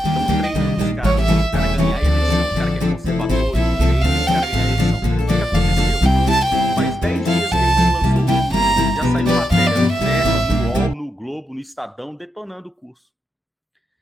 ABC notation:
X:1
M:4/4
L:1/8
Q:"Swing" 1/4=241
K:Dm
V:1 name="Violin"
g3 _e3 z2 | ^c e2 z e2 c d- | d6 z2 | [K:F] z2 c2 e4 |
f2 g f4 z | z2 d2 f4 | g2 a g4 z | z2 f2 a4 |
z2 g2 b4 | z2 d2 f d2 e- | e6 z2 |]
V:2 name="Steel-string acoustic guitar"
[_E,G,B,DG] [B,DG] [E,G,B,DG] z [E,G,B,DG] z [E,G,B,DG] z | [^C,E,A,^CG] [A,CG] [C,E,A,CG] z [C,E,A,CG] z [C,E,A,CG] z | [D,F,CDA] [CDA] [D,F,CDA] z [D,F,CDA] z [D,F,CDA] z | [K:F] [F,CEA] [CEA] [F,CEA] z [F,CEA] z [F,CEA] z |
[D,F,CDA] [CDA] [D,F,CDA] z [D,F,CDA] z [D,F,CDA] z | [D,F,B,DA] [B,DA] [D,F,B,DA] z [D,F,B,DA] z [D,F,B,DA] z | [C,G,CEG] [CEG] [C,G,CEG] z [C,G,CEG] z [C,G,CEG] z | [F,CEA] [CEA] [F,CEA] z [F,CEA] z [F,CEA] z |
[C,G,B,EG] [B,EG] [C,G,B,EG] z [C,G,B,EG] z [C,G,B,EG] z | [=B,,F,=B,DG=B] [B,DGB] [B,,F,B,DGB] z [B,,F,B,DGB] z [B,,F,B,DGB] z | [C,G,B,EG] [B,EG] [C,G,B,EG] z [C,G,B,EG] z [C,G,B,EG] z |]
V:3 name="Steel-string acoustic guitar"
[_E,G,B,DG] z [E,G,B,DG] z [E,G,B,DG] z [E,G,B,DG] z | [E,G,^CEA] z [E,G,CEA] z [E,G,CEA] z [E,G,CEA] z | [D,F,CDA] z [D,F,CDA] z [D,F,CDA] z [D,F,CDA] z | [K:F] [F,CEA] z [F,CEA] z [F,CEA] z [F,CEA] z |
[D,F,CDA] z [D,F,CDA] z [D,F,CDA] z [D,F,CDA] z | [D,F,B,DA] z [D,F,B,DA] z [D,F,B,DA] z [D,F,B,DA] z | [C,G,CEG] z [C,G,CEG] z [C,G,CEG] z [C,G,CEG] z | [F,CEA] z [F,CEA] z [F,CEA] z [F,CEA] z |
[C,G,B,EG] z [C,G,B,EG] z [C,G,B,EG] z [C,G,B,EG] z | [=B,,F,=B,DG=B] z [B,,F,B,DGB] z [B,,F,B,DGB] z [B,,F,B,DGB] z | [C,G,B,EG] z [C,G,B,EG] z [C,G,B,EG] z [C,G,B,EG] z |]
V:4 name="Upright bass" clef=bass
_E,,2 D,,2 C,,2 B,,,2 | A,,,4 E,,,4 | D,,4 A,,,4 | [K:F] F,,,2 A,,,2 B,,,2 C,,2 |
D,,4 A,,,4 | B,,,4 F,,,4 | C,,4 G,,,4 | F,,4 C,,4 |
C,,4 G,,,4 | =B,,,4 G,,4 | C,,2 A,,,2 B,,,2 C,,2 |]